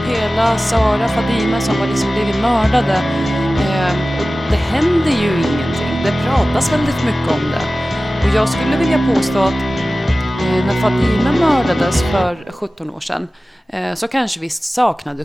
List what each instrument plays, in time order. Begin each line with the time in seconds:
Already playing: picked electric bass E1, overdriven electric guitar E2 B2 E3 G#3 E4, clean electric guitar E2 B2 E3 G#3 B3 E4
0.14 picked electric bass E1, overdriven electric guitar E4, closed hi-hat
0.46 picked electric bass B1, overdriven electric guitar G#3, closed hi-hat
0.75 picked electric bass C2, clean electric guitar C3 E3 G3 C4 E4, overdriven electric guitar C3, kick, closed hi-hat
1.08 picked electric bass C2, overdriven electric guitar E3, closed hi-hat
1.38 picked electric bass C2, overdriven electric guitar E3, closed hi-hat
1.69 picked electric bass C2, overdriven electric guitar G3, snare, closed hi-hat
2.01 picked electric bass C2, overdriven electric guitar E4, closed hi-hat
2.32 picked electric bass C2, overdriven electric guitar G3, closed hi-hat
2.62 picked electric bass C#2, clean electric guitar C#3 E3 G#3 C#4 E4, overdriven electric guitar C#3, kick, closed hi-hat
2.94 picked electric bass E2, overdriven electric guitar E3, closed hi-hat
3.24 picked electric bass C#2, overdriven electric guitar E3, closed hi-hat
3.55 picked electric bass C#2, overdriven electric guitar G#3, kick, snare, closed hi-hat
3.87 picked electric bass C#2, overdriven electric guitar E4, closed hi-hat
4.18 picked electric bass D#2, overdriven electric guitar G#3, closed hi-hat
4.48 picked electric bass E1, overdriven electric guitar E2, clean electric guitar E2 B2 E3 G#3, kick, closed hi-hat
4.52 clean electric guitar B3 E4
4.80 picked electric bass E1, overdriven electric guitar B2, closed hi-hat
5.10 picked electric bass E1, overdriven electric guitar E3, closed hi-hat
5.42 picked electric bass E1, overdriven electric guitar G#3, snare, closed hi-hat
5.73 picked electric bass E1, overdriven electric guitar E4, closed hi-hat
6.04 picked electric bass E1, overdriven electric guitar G#3, closed hi-hat
6.34 picked electric bass E1, overdriven electric guitar E2, kick, closed hi-hat
6.66 picked electric bass G#1, overdriven electric guitar B2, closed hi-hat
6.97 picked electric bass E1, overdriven electric guitar E3, closed hi-hat
7.28 picked electric bass E1, overdriven electric guitar G#3, snare, closed hi-hat
7.60 picked electric bass E1, overdriven electric guitar E4, closed hi-hat
7.91 picked electric bass B1, overdriven electric guitar G#3, closed hi-hat
8.21 picked electric bass C2, clean electric guitar C3 E3 G3 C4 E4, overdriven electric guitar C3, kick, closed hi-hat
8.52 picked electric bass C2, overdriven electric guitar E3, closed hi-hat
8.84 picked electric bass C2, overdriven electric guitar E3, closed hi-hat
9.14 picked electric bass C2, overdriven electric guitar G3, snare, closed hi-hat
9.46 picked electric bass C2, overdriven electric guitar E4, closed hi-hat
9.77 picked electric bass A1, overdriven electric guitar G3, closed hi-hat
10.07 picked electric bass B1, overdriven electric guitar B2, clean electric guitar F#3 B3 D#4 F#4, kick, closed hi-hat
10.38 picked electric bass D#2, overdriven electric guitar F#3, closed hi-hat
10.69 picked electric bass B1, overdriven electric guitar F#3, closed hi-hat
11.01 picked electric bass B1, overdriven electric guitar B3, kick, snare
11.19 snare
11.32 picked electric bass B1, overdriven electric guitar F#4, snare
11.49 snare
11.63 picked electric bass D#2, overdriven electric guitar B3, snare
11.80 snare
11.94 picked electric bass E1, overdriven electric guitar E2 B2 E3 G#3 B3 G#4, clean electric guitar E2 B2 E3 G#3 B3 G#4, kick, crash